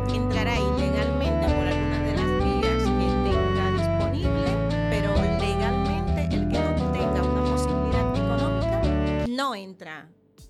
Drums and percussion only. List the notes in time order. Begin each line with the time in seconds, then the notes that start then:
0.08 cross-stick, snare
0.31 kick, snare
0.54 kick, snare
0.77 cross-stick, snare
1.01 snare
1.24 kick, snare
1.47 kick, cross-stick, snare
1.70 snare
1.93 snare
2.16 kick, cross-stick, snare
2.39 kick, snare
2.63 snare
2.85 cross-stick, snare
3.08 kick, snare
3.31 kick, snare
3.54 snare
3.77 cross-stick, snare
3.99 kick, snare
4.23 kick, snare
4.46 cross-stick, snare
4.69 snare
4.92 kick, snare
5.15 kick, cross-stick, snare
5.38 snare
5.61 snare
5.84 kick, cross-stick, snare
6.07 kick, snare
6.30 snare
6.53 cross-stick, snare
6.76 kick, snare
6.99 kick, snare
7.22 snare
7.45 cross-stick, snare
7.68 kick, snare
7.91 kick, snare
8.14 cross-stick, snare
8.37 snare
8.60 kick, snare
8.83 kick, cross-stick, snare
9.06 snare